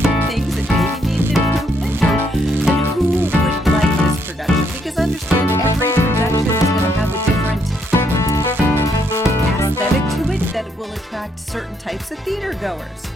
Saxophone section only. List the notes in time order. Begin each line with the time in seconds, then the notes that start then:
5.31 B3
5.47 A3
5.63 A3
5.79 B3
6.14 A3
6.30 A3
6.47 A3
6.79 F#3
7.11 A3
7.94 B3
8.10 A3
8.43 B3
8.58 B3
8.75 A3
8.91 A3
9.08 A3
9.57 G3
9.74 B3